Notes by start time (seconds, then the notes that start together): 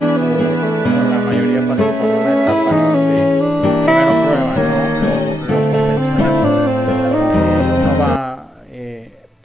Already playing: E3 B3 D4 G#4 B4 D5 E5
0.17 B3
0.39 B3 D4 G#4
0.63 A3
0.85 B2 G#3 B3 D4 G#4
1.31 B3 D4 G#4
1.78 A3 C#4 G#4 B4 C#5 E5
2.02 A3
2.26 C#4
2.47 C#4 E4 G#4 B4
2.70 E3 D#4 G#4
2.94 C#4
3.17 C#4 G#4 B4
3.41 D4
3.63 E3 A#3 D4 G4 A#4 D5 E5
3.88 E4
4.09 A#3 D4 G4
4.34 C4
4.55 D#3 A3 A#3 C#4 G4 A4 C#5 D#5
5.02 A3 C#4 G4
5.48 D3 A3 C4 F4 C5 D5
5.73 A3
5.98 C4
6.18 A3 C4 E4 F4
6.41 A2 D4
6.67 C4
6.87 A3 C4 F4 C5
7.04 F5
7.10 D#4 D5
7.21 G5
7.27 D5
7.33 F2 D#3 G#3 C4 G#4 C5 D#5
7.60 C4
7.81 D#3 G#3 C4
8.06 A#3